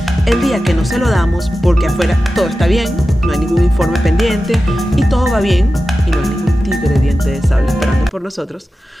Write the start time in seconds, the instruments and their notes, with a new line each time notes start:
0.07 sub bass C#2, finger snap, cabasa
0.18 kick, cabasa
0.32 sub bass A#1, marimba F4, finger snap, cabasa
0.42 marimba G#3, high conga, cabasa
0.57 cabasa
0.66 marimba A#3, finger snap, kick, high conga, cabasa
0.81 mid tom, high conga
0.91 marimba A#3, cabasa
1.04 sub bass C#2, mid tom, low conga, cabasa
1.15 marimba A#3, kick, high conga, cabasa
1.29 sub bass D#2
1.39 sub bass A#1, marimba F3, cabasa
1.53 high conga, cabasa
1.63 sub bass A#1, kick, cabasa
1.77 marimba F4
1.88 marimba G#3, low conga, cabasa
2.01 sub bass C#2, finger snap, cabasa
2.12 marimba A#3, kick, cabasa
2.25 sub bass A#1, finger snap, cabasa
2.36 marimba A#3, high conga, cabasa
2.51 cabasa
2.60 marimba A#3, kick, high conga, cabasa
2.75 high conga
2.85 marimba F3, cabasa
2.98 sub bass C#2, low conga, cabasa
3.09 kick, mid tom, low conga, cabasa
3.22 sub bass D#2, marimba F4, high conga
3.33 sub bass A#1, marimba G#3, cabasa
3.48 cabasa
3.57 sub bass A#1, marimba A#3, kick, cabasa
3.81 marimba A#3, low conga, cabasa
3.95 sub bass C#2, finger snap, cabasa
4.05 marimba A#3, kick, cabasa
4.19 sub bass A#1, finger snap, cabasa
4.29 marimba F3, high conga, cabasa
4.44 cabasa
4.54 finger snap, kick, high conga, cabasa
4.67 marimba F4, mid tom, high conga
4.78 marimba G#3, cabasa
4.92 sub bass C#2, mid tom, low conga, cabasa
5.02 marimba A#3, kick, high conga, cabasa
5.16 sub bass D#2
5.26 sub bass A#1, marimba A#3, cabasa
5.39 high conga, cabasa
5.50 sub bass A#1, marimba A#3, kick, cabasa
5.74 marimba F3, low conga, cabasa
5.88 sub bass C#2, finger snap, cabasa
5.99 kick, cabasa
6.12 sub bass A#1, marimba F4, finger snap, cabasa
6.23 marimba G#3, high conga, cabasa
6.38 cabasa
6.47 marimba A#3, kick, high conga, cabasa
6.61 high conga
6.71 marimba A#3, cabasa
6.85 sub bass C#2, low conga, cabasa
6.96 marimba A#3, kick, mid tom, low conga, cabasa
7.09 sub bass D#2, high conga, cabasa
7.20 sub bass A#1, marimba F3, cabasa
7.34 cabasa
7.44 sub bass A#1, string section A#3 F4 C5, kick, cabasa
7.58 marimba A#3
7.68 marimba G#3, low conga, cabasa
7.82 sub bass C#2, finger snap, cabasa
7.92 marimba A#3, kick, cabasa
8.06 sub bass A#1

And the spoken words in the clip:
el día que no se lo damos, porque afuera todo está bien, no hay ningún informe pendiente y todo va bien y no hay ningún tigre diente de sable esperando por nosotros,